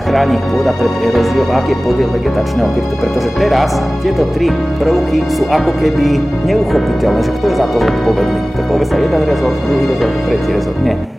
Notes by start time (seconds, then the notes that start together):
0.05 F#1 F#3 A#3 C#4 F#4 A#4 C#5 A#5
0.42 F#3 A#3 C#4
0.80 F#3 A#3 C#4
1.15 F1 F#3 A#3 C#4
1.52 F#3 A#3 C#4
1.89 B1 F#3 A#3 C#4
2.25 C#2 F3 G#3 C#4 F4 G#4 C#5 G#5
2.61 F3 G#3 C#4
2.98 F3 G#3 C#4
3.35 B1 F3 G#3 C#4
3.71 F3 G#3 C#4
4.08 B1 F3 G#3 C#4
4.47 C#2 F3 C#4 D#4 F5
4.83 F3 C#4 D#4
5.20 F3 C#4 D#4
5.57 B1 F3 C#4 D#4
5.94 F3 C#4 D#4
6.32 A#1 F3 C#4 D#4
6.69 B1 F#3 B3 D#4 F#4 B4 F#5
7.06 F#3 B3 D#4
7.43 F#3 B3 D#4
7.81 A#1 F#3 B3 D#4
8.17 F#3 B3 D#4
8.54 B1 F#3 B3 D#4
8.91 C#2 F3 C#4 D#4 G#4 C#5 F5
9.28 F3 C#4 D#4
9.65 F3 C#4 D#4
10.01 B1 F3 C#4 D#4
10.38 F3 C#4 D#4
10.75 F1 F3 C#4 D#4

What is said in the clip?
chráni pôda pred eróziou a aký je podiel vegetačného krytu. Pretože teraz tieto tri prvky sú ako keby neuchopiteľné, že kto je za to zodpovedný. To povie sa jeden rezort, druhý rezort, tretí rezort. Nie.